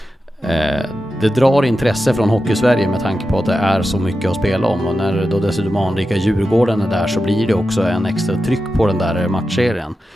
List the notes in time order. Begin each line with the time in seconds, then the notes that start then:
0.42 D2 F#3
0.77 A3
1.10 D3 F#4
1.45 F#3
1.78 A2
2.12 F#4
2.45 B2 D3 A3 B3 D4
2.79 B3
3.11 D3 E4
3.45 A3
3.78 F#2
4.12 D4
4.45 B2 B3
4.79 G4
5.11 E3 G4
5.45 B3
5.78 B2
6.13 A4
6.44 A2 A3
6.78 D4
7.12 D3 G4
7.45 A2 A3
7.81 C#4
8.15 E3 F#4
8.48 D2 F#4
8.83 D3
9.18 F#3
9.51 F#2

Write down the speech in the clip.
eh, det drar intresse från Hockeysverige med tanke på att det är så mycket att spela om och när då dessutom anrika Djurgården är där så blir det också en extra tryck på den där matchserien.